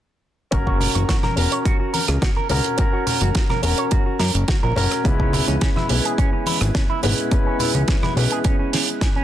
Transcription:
0.51 0.89 F#1 medium
0.51 1.33 C#4 medium
0.51 0.57 F#4 medium
0.51 1.34 F#4 medium
0.51 1.34 A#4 medium
0.51 kick loud
0.51 closed hi-hat medium
0.66 0.77 F#4 medium
0.66 kick medium
0.80 0.91 A#4 medium
0.80 open hi-hat loud
0.80 low conga medium
0.95 1.05 F#1 medium
0.95 1.02 F#4 medium
0.95 closed hi-hat medium
0.95 high conga medium
1.09 1.16 F#4 medium
1.09 kick loud
1.09 snare loud
1.09 closed hi-hat medium
1.23 1.34 A#4 medium
1.23 cross-stick medium
1.23 high conga medium
1.23 low conga medium
1.36 1.48 E1 medium
1.36 2.47 C#4 medium
1.36 2.47 F#4 medium
1.36 2.48 A#4 medium
1.36 open hi-hat medium
1.51 1.58 C#5 medium
1.51 closed hi-hat medium
1.65 1.76 F#4 medium
1.65 kick loud
1.65 closed hi-hat medium
1.80 1.90 F#4 medium
1.94 2.05 A#4 medium
1.94 open hi-hat medium
1.94 high conga medium
2.08 2.18 C#2 loud
2.08 cross-stick medium
2.08 closed hi-hat medium
2.22 2.29 F#4 medium
2.22 kick loud
2.22 snare loud
2.22 closed hi-hat medium
2.37 2.47 A#4 medium
2.49 2.61 C#2 medium
2.49 2.75 C#4 medium
2.49 2.75 F#4 medium
2.49 2.76 A#4 medium
2.49 open hi-hat medium
2.49 low conga medium
2.64 closed hi-hat medium
2.77 3.60 C#4 medium
2.77 2.83 F#4 medium
2.77 3.60 F#4 medium
2.77 3.61 A#4 medium
2.77 kick loud
2.77 closed hi-hat medium
2.93 3.03 F#4 medium
3.07 3.18 A#4 medium
3.07 open hi-hat medium
3.07 low conga medium
3.21 3.31 F#1 medium
3.21 3.28 F#4 medium
3.21 closed hi-hat medium
3.21 high conga medium
3.35 3.42 F#4 medium
3.35 kick loud
3.35 snare loud
3.35 closed hi-hat medium
3.50 3.60 A#4 medium
3.50 cross-stick medium
3.50 high conga medium
3.50 low conga medium
3.62 3.74 E1 medium
3.62 4.73 C#4 medium
3.62 4.73 F#4 medium
3.62 4.74 A#4 medium
3.62 open hi-hat medium
3.78 3.85 C#5 medium
3.78 closed hi-hat medium
3.91 4.03 F#4 medium
3.91 kick loud
3.91 closed hi-hat medium
4.06 4.17 F#4 medium
4.19 4.31 F#2 medium
4.19 4.31 A#4 medium
4.19 snare medium
4.19 open hi-hat medium
4.34 4.45 F#1 loud
4.34 closed hi-hat medium
4.48 4.56 F#4 medium
4.48 kick loud
4.48 snare loud
4.48 closed hi-hat medium
4.63 4.73 A#1 medium
4.63 4.73 A#4 medium
4.76 4.87 F#1 loud
4.76 5.01 C#4 medium
4.76 5.02 F#4 medium
4.76 5.02 A#4 medium
4.76 open hi-hat medium
4.76 low conga medium
4.91 cross-stick medium
4.91 closed hi-hat medium
5.04 5.42 C#2 medium
5.04 5.86 G#3 medium
5.04 5.86 B3 medium
5.04 5.09 C#4 medium
5.04 5.87 C#4 medium
5.04 5.87 E4 medium
5.04 5.87 B4 medium
5.04 kick loud
5.04 closed hi-hat medium
5.20 5.30 C#4 medium
5.20 kick medium
5.33 5.44 E4 medium
5.33 open hi-hat loud
5.33 low conga medium
5.48 5.58 C#2 medium
5.48 5.55 C#4 loud
5.48 closed hi-hat medium
5.48 high conga medium
5.61 5.69 C#4 medium
5.61 kick loud
5.61 snare loud
5.61 closed hi-hat medium
5.76 5.86 E4 medium
5.76 cross-stick medium
5.76 high conga medium
5.76 low conga medium
5.89 6.01 B1 medium
5.89 6.99 G#3 medium
5.89 7.00 B3 medium
5.89 7.00 C#4 medium
5.89 7.00 E4 medium
5.89 7.00 B4 medium
5.89 open hi-hat medium
6.05 6.12 G#4 medium
6.05 closed hi-hat medium
6.18 6.29 C#4 medium
6.18 kick loud
6.18 closed hi-hat medium
6.33 6.43 C#4 medium
6.46 6.58 E4 medium
6.46 open hi-hat medium
6.46 high conga medium
6.61 6.71 G#1 loud
6.61 cross-stick medium
6.61 closed hi-hat medium
6.75 6.82 C#4 medium
6.75 kick loud
6.75 snare loud
6.75 closed hi-hat medium
6.90 7.00 E4 medium
7.03 7.14 G#1 medium
7.03 7.28 G#3 medium
7.03 7.28 B3 medium
7.03 7.28 C#4 medium
7.03 7.28 E4 medium
7.03 7.28 B4 medium
7.03 open hi-hat loud
7.03 low conga medium
7.18 closed hi-hat medium
7.31 8.13 G#3 medium
7.31 8.13 B3 medium
7.31 7.36 C#4 medium
7.31 8.13 C#4 medium
7.31 8.13 E4 medium
7.31 8.14 B4 medium
7.31 kick loud
7.31 closed hi-hat medium
7.46 7.56 C#4 medium
7.59 7.71 E4 medium
7.59 open hi-hat medium
7.59 low conga medium
7.74 7.84 C#2 medium
7.74 7.81 C#4 medium
7.74 closed hi-hat medium
7.74 high conga medium
7.88 7.96 C#4 medium
7.88 kick loud
7.88 snare loud
7.88 closed hi-hat medium
8.03 8.13 E4 medium
8.03 cross-stick medium
8.03 high conga medium
8.03 low conga medium
8.16 8.27 B1 medium
8.16 9.23 G#3 medium
8.16 9.23 B3 medium
8.16 9.23 C#4 medium
8.16 9.23 E4 medium
8.16 9.23 B4 medium
8.16 open hi-hat medium
8.31 8.38 G#4 medium
8.31 closed hi-hat medium
8.44 8.56 C#4 medium
8.44 kick loud
8.44 closed hi-hat medium
8.59 8.70 C#4 medium
8.73 8.80 C#4 medium
8.73 snare medium
8.73 open hi-hat loud
8.88 closed hi-hat medium
9.01 9.09 C#4 medium
9.01 kick loud
9.01 snare loud
9.01 closed hi-hat medium
9.16 9.23 C#4 medium

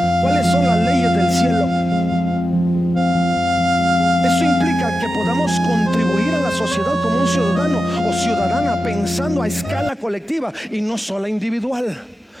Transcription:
0.00 1.69 F2 medium
0.00 0.44 F3 medium
0.00 2.54 F5 medium
0.23 1.06 G#3 medium
0.44 0.84 F3 medium
0.66 1.27 C4 medium
0.86 1.47 F3 medium
1.08 1.91 G#3 medium
1.28 2.32 C4 medium
1.48 2.11 F3 medium
1.70 3.35 F2 medium
1.92 2.73 G#3 medium
2.12 2.52 F3 medium
2.33 2.95 C4 soft
2.53 3.14 F3 medium
2.75 3.78 G#3 medium
2.96 4.20 C4 medium
2.96 4.64 F5 loud
3.15 3.32 F3 medium
3.36 5.03 F2 medium
3.57 5.23 F3 medium
3.79 4.62 G#3 medium
4.00 4.41 G#4 medium
4.21 4.82 C4 soft
4.42 5.66 G#4 medium
4.62 5.45 G#3 medium
4.62 5.06 G#5 medium
4.83 5.87 C4 soft
5.03 6.71 F2 medium
5.03 5.46 A#5 medium
5.24 6.93 F3 soft
5.46 6.30 G#3 medium
5.46 5.90 G#5 medium
5.67 6.08 G#4 soft
5.88 6.51 C4 medium
5.88 6.74 C5 medium
6.09 6.67 G#4 medium
6.31 7.14 G#3 medium
6.52 6.73 C4 soft
6.72 8.39 F2 medium
6.72 7.58 C#5 medium
6.93 8.60 F3 medium
7.15 7.97 G#3 soft
7.35 7.77 F4 medium
7.56 8.20 C#4 medium
7.56 7.98 D#5 medium
7.77 9.02 F4 medium
7.97 8.82 G#3 medium
7.97 9.23 F5 medium
8.20 9.23 C#4 soft
8.40 9.65 F2 medium
8.62 9.89 F3 soft
8.83 9.89 G#3 soft
9.04 9.44 F4 medium
9.24 9.89 C#4 soft
9.45 9.89 F4 medium
9.65 9.85 G2 medium
9.65 9.89 F5 loud
9.86 9.89 G#2 medium

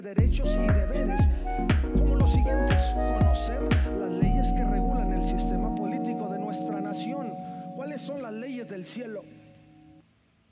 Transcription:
0.18 1.93 D#1 medium
0.18 0.33 F#3 medium
0.18 0.33 A#3 medium
0.18 1.93 C#4 medium
0.18 0.33 C#4 medium
0.18 4.18 D#4 medium
0.18 2.87 D#4 medium
0.18 1.93 F4 medium
0.18 0.33 F4 medium
0.18 1.93 F#4 medium
0.18 4.18 A#4 medium
0.18 kick loud
0.44 0.56 F#3 medium
0.44 0.56 A#3 medium
0.44 0.56 C#4 medium
0.44 0.56 F4 medium
0.44 2.87 C#5 medium
0.44 0.92 D#5 medium
0.58 0.69 F#3 medium
0.58 0.69 A#3 medium
0.58 0.69 C#4 medium
0.58 0.69 F#4 medium
0.69 kick loud
0.69 clap loud
0.94 1.08 F#3 medium
0.94 1.08 A#3 medium
0.94 1.08 C#4 medium
0.94 1.08 F4 medium
0.94 1.05 D#5 medium
1.08 1.23 G#5 medium
1.19 kick loud
1.45 1.62 F#5 medium
1.58 1.70 F#3 medium
1.58 1.70 A#3 medium
1.58 1.70 C#4 medium
1.58 1.70 F4 medium
1.70 kick loud
1.70 clap loud
1.84 2.17 B3 medium
1.84 2.17 D#4 medium
1.84 2.17 F#4 medium
1.84 2.17 A#4 loud
1.95 3.94 G#1 medium
1.95 4.22 B3 medium
1.95 4.20 B3 medium
1.95 4.20 F#4 medium
1.95 4.20 G#4 medium
2.20 2.34 B3 medium
2.20 2.34 D#4 medium
2.20 2.34 F#4 medium
2.20 2.34 A#4 medium
2.20 2.72 G#5 loud
2.20 kick loud
2.25 4.22 G#4 medium
2.34 kick medium
2.45 2.57 B3 medium
2.45 2.57 D#4 medium
2.45 2.57 F#4 medium
2.45 2.57 A#4 medium
2.45 2.84 C#5 medium
2.59 2.71 B3 medium
2.59 2.71 D#4 medium
2.59 2.71 F#4 medium
2.59 2.71 B4 medium
2.71 3.23 F#5 medium
2.71 kick loud
2.71 clap loud
2.96 3.10 B3 medium
2.96 3.10 D#4 medium
2.96 3.10 F#4 medium
2.96 3.10 A#4 medium
2.96 3.67 D#5 loud
3.21 3.47 F5 medium
3.21 kick loud
3.46 3.93 D#5 medium
3.60 3.72 B3 medium
3.60 3.72 D#4 medium
3.60 3.72 F#4 medium
3.60 3.72 A#4 medium
3.71 kick loud
3.71 clap loud
3.85 4.19 B3 medium
3.85 4.19 D#4 medium
3.85 4.19 F#4 medium
3.85 4.19 A#4 loud
4.22 5.69 D#1 medium
4.22 8.13 F3 medium
4.22 8.13 F#3 medium
4.22 8.13 A#3 medium
4.22 8.13 C#4 medium
4.22 8.13 D#4 medium
4.22 8.13 A#4 medium
4.22 8.13 F#5 medium
4.30 8.21 C#5 medium

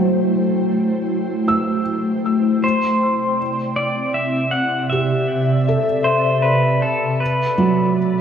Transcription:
0.00 1.82 F#3 medium
0.00 2.64 A3 medium
0.00 4.38 E4 medium
0.00 2.63 C5 medium
0.00 4.05 G5 medium
1.48 3.36 E6 medium
2.63 7.20 C3 medium
2.63 3.76 C5 medium
2.72 7.21 C4 medium
2.91 8.20 D5 medium
3.59 8.20 E5 medium
3.76 4.17 D5 medium
4.14 4.55 E5 loud
4.51 4.88 F#5 loud
4.90 5.84 G4 medium
4.90 6.09 E5 loud
5.68 7.55 A4 medium
6.04 6.45 C5 medium
6.42 6.83 B4 medium
6.82 7.22 A4 medium
7.18 8.20 B2 medium
7.18 7.92 B4 medium
7.38 8.20 A3 medium
7.58 8.20 F#3 medium
7.79 8.20 A4 medium

